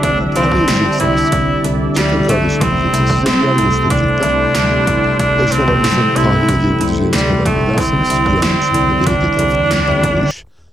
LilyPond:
<<
  \new Staff \with { instrumentName = "Analog synth pad" } { \time 4/4 \key c \major \tempo 4 = 93 << { <d' e''>1 | <e' g''>1~ | <e' g''>1~ | <e' g''>1 | } \\ { <g' d''>1 | <a' c''>1~ | <a' c''>1 | d''1 | } >> }
  \new Staff \with { instrumentName = "Tenor saxophone" } { \time 4/4 \key c \major d'8 c'4 e'4 r8 g8 a8 | c'4 c'4 d'2 | d'8 c'4 e'4 r8 g8 a8 | c'4 c'4 d'2 | }
  \new Staff \with { instrumentName = "Tine electric piano" } { \clef bass \time 4/4 \key c \major <d g c' e'>16 r16 <d g c' e'>8. r16 <d g c' e'>8. r16 <d g c' d'>8 r16 <d g c' e'>8 r16 | <c g a e'>16 r16 <c g a e'>8. r16 <c g a e'>8. r16 <c g a e'>8 r16 <c g a e'>8 r16 | <c g a e'>16 r16 <c g a c'>8. r16 <c g a e'>8. r16 <c g a e'>8 r16 <c g a e'>8 r16 | <d g c' e'>16 r16 <d g c' e'>8. r16 <d g c' e'>8. r16 <d g c' e'>8 r16 <d g c' e'>8 r16 | }
  \new Staff \with { instrumentName = "FM bass" } { \clef bass \time 4/4 \key c \major c,8 c,8. r16 c,8 c,8 c,8 d,8 b,,8 | c,8 c,8. r16 c,8 c,8 c,8 d,8 b,,8 | c,8 c,8. r16 c,8 c,8 c,8 d,8 b,,8 | c,8 c,8. r16 c,8 c,8 c,8 d,8 b,,8 | }
  \new DrumStaff \with { instrumentName = "Drums" } \drummode { \time 4/4 <hh bd>8 hh16 bd16 <hh sn>8 hh8 <hh bd>8 hh8 <hh sn>8 hh8 | <hh bd>8 hh16 bd16 <hh sn>8 hh8 <hh bd>8 hh8 <hh sn>8 <hh bd>8 | <hh bd>8 hh16 bd16 <hh sn>8 hh8 <hh bd>8 hh8 <hh sn>8 <hh bd>8 | <hh bd>8 hh16 bd16 <hh sn>8 hh8 <hh bd>8 hh8 <hh sn>8 <hh bd>8 | }
>>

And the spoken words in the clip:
Hemen tahliye edeceksiniz. Çıkın kardeşim diyeceksin. Size bir yer gösterecekler. Eşyalarınızın tahliye edebileceğiniz kadarını edersiniz. Güvenli bir şekilde belediye tarafından yapılır bu iş.